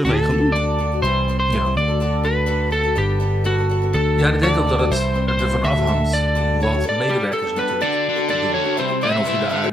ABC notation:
X:1
M:4/4
L:1/16
Q:1/4=124
K:D
V:1 name="Electric slide guitar"
A4 d4 =c3 c3 d2- | d2 B4 A2 G4 F4 | A4 d4 =c3 c3 e2- | e2 d4 c2 d2 G2 A2 B2 |
d4 d2 c2 =c2 e6 |]
V:2 name="Steel-string acoustic guitar"
[D,DFA]2 [D,DFA]2 [D,DFA]2 [D,DFA] [DFA] [=C,E,G,=CE=c]2 [G,CEc]2 [C,E,G,CEc] [G,CEc] [D,DFA] [DFA] | [D,DFA]2 [D,DFA]2 [D,DFA]2 [D,DFA] [DFA] [G,B,DA]2 [G,B,DA]2 [G,B,DA] [B,DA] [G,B,DA] [B,DA] | [D,DFA]2 [D,DFA]2 [D,DFA]2 [D,DFA] [DFA] [=C,E,G,=CE=c]2 [G,CEc]2 [C,E,G,CEc] [G,CEc] [D,DFA] [DFA] | [D,DFA]2 [D,DFA]2 [D,DFA]2 [D,DFA] [DFA] [G,B,DA]2 [G,B,DA]2 [G,B,DA] [B,DA] [G,B,DA] [B,DA] |
[D,DFA]3 [DFA] [D,DFA]3 [DFA] [=C,E,G,=CE=c] [G,CEc] [G,CEc]2 [C,E,G,CEc]2 [D,DFA] [DFA] |]
V:3 name="Overdriven electric guitar" clef=bass
z16 | z16 | z16 | z16 |
D,2 D,2 D2 F2 =C,2 =C2 E2 D,2 |]
V:4 name="Fingered electric bass" clef=bass
D,,8 =C,,6 D,,2- | D,,8 G,,,8 | D,,8 =C,,6 D,,2- | D,,8 z8 |
z16 |]